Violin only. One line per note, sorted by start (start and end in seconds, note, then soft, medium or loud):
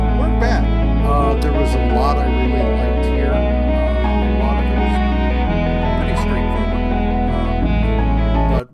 0.08 0.28 G#3 medium
0.26 0.47 A3 medium
0.46 0.66 C#4 medium
0.64 0.84 E4 medium
0.83 1.01 C#4 medium
1.00 1.18 A3 medium
1.18 1.38 A3 medium
1.37 1.56 B3 medium
1.55 1.75 D#4 medium
1.74 1.93 B3 medium
1.92 2.11 A3 medium
2.10 2.28 B3 medium
2.27 2.47 D#4 medium
2.45 2.64 B3 medium
2.63 2.81 A3 medium
2.80 2.98 B3 medium
2.97 3.17 D#4 medium
3.15 3.32 B3 medium
3.32 3.53 G#3 medium
3.51 3.70 B3 medium
3.68 3.88 D#4 medium
3.87 4.08 F#4 medium
4.06 4.24 D#4 medium
4.22 4.42 B3 medium
4.40 4.61 G#3 medium
4.59 4.79 B3 medium
4.77 4.96 D#4 medium
4.95 5.14 F#4 medium
5.12 5.32 D#4 medium
5.31 5.47 B3 medium
5.48 5.68 G#3 medium
5.67 5.86 B3 medium
5.85 6.03 E4 medium
6.02 6.21 B3 medium
6.20 6.38 G#3 medium
6.37 6.57 B3 medium
6.55 6.74 E4 medium
6.73 6.93 B3 medium
6.92 7.12 G#3 medium
7.11 7.29 B3 medium
7.28 7.47 E4 medium
7.46 7.63 B3 medium
7.64 7.84 G#3 medium
7.83 8.01 A3 medium
7.99 8.20 C#4 medium
8.18 8.36 E4 medium
8.35 8.53 C#4 medium
8.51 8.60 A3 medium